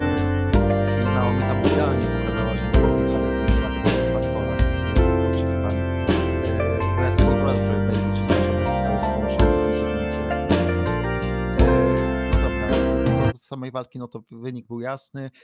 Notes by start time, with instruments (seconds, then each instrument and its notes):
Already playing: fingered electric bass F1, upright piano D3 C4 D4 F#4 A4, tonewheel organ F#3 C4 D4 A4, clean electric guitar D4 F#4
0.17 fingered electric bass F#1, closed hi-hat
0.52 fingered electric bass G1, upright piano G2 D4 F4 G4 A#4, tonewheel organ F3 A#3 G4, kick, closed hi-hat
0.70 clean electric guitar D5 F5
0.88 clean electric guitar A#4 D5, closed hi-hat
1.05 clean electric guitar A4 C5
1.22 clean electric guitar F4 A4
1.27 closed hi-hat
1.42 clean electric guitar E4 G4
1.61 fingered electric bass F1, upright piano F3 D4 G4 A4, closed hi-hat
1.65 snare
1.71 upright piano A#4
2.01 fingered electric bass A#1, closed hi-hat
2.37 fingered electric bass B1, closed hi-hat
2.73 fingered electric bass C2, upright piano C3 C4 E4 G4 A4, tonewheel organ G3 A#3 C4, kick, closed hi-hat
2.83 upright piano A#4
3.11 closed hi-hat
3.48 kick, snare, closed hi-hat
3.84 fingered electric bass A#1, upright piano C4 E4 G4 A#4, snare, closed hi-hat
3.94 upright piano C5
4.21 fingered electric bass D#1, closed hi-hat
4.59 fingered electric bass E1, kick, closed hi-hat
4.95 fingered electric bass F1, tonewheel organ A3, upright piano C4 E4 F4 A4, kick, closed hi-hat
5.33 closed hi-hat
5.70 closed hi-hat
6.06 fingered electric bass E1, upright piano C4 E4 F4 G4, snare, closed hi-hat
6.44 fingered electric bass F1, closed hi-hat
6.60 clean electric guitar D5
6.80 fingered electric bass F#1, clean electric guitar A4 C5, closed hi-hat
6.98 clean electric guitar F4 A4
7.17 fingered electric bass G1, upright piano G2 D4 F4 G4, tonewheel organ D4, kick, closed hi-hat
7.21 tonewheel organ G3 A#3, upright piano A4
7.27 upright piano A#4
7.56 closed hi-hat
7.92 snare, closed hi-hat
8.26 fingered electric bass F1, upright piano D4 F4 G4, snare, closed hi-hat
8.31 upright piano C5
8.65 fingered electric bass C2, upright piano F5 G5 A#5, closed hi-hat
8.84 upright piano E5 G5
9.01 fingered electric bass C#2, upright piano C5 E5 A5, closed hi-hat
9.22 upright piano A#4 D5
9.38 fingered electric bass D2, upright piano D3 D4 F4 A4 C5, tonewheel organ A3 C4, kick, closed hi-hat
9.77 closed hi-hat
10.13 closed hi-hat
10.31 clean electric guitar D5 F5
10.48 fingered electric bass F2, tonewheel organ F3 A#3, upright piano D4 F4 A#4 D5, snare, closed hi-hat
10.69 clean electric guitar A#4 D5
10.86 fingered electric bass A#1, clean electric guitar A4 C5, closed hi-hat
11.04 clean electric guitar G4 A#4
11.22 fingered electric bass B1, closed hi-hat
11.58 fingered electric bass C2, upright piano C3 C4 F4 A4 A#4, tonewheel organ F3 A3 C4 A4, kick, closed hi-hat
11.68 upright piano C5
11.97 closed hi-hat
12.33 kick, closed hi-hat
12.69 fingered electric bass C2, upright piano C3 C4 E4 G4 A#4, tonewheel organ E3 A#3 G4, snare
13.06 fingered electric bass D#1, upright piano G5, high tom
13.25 mid tom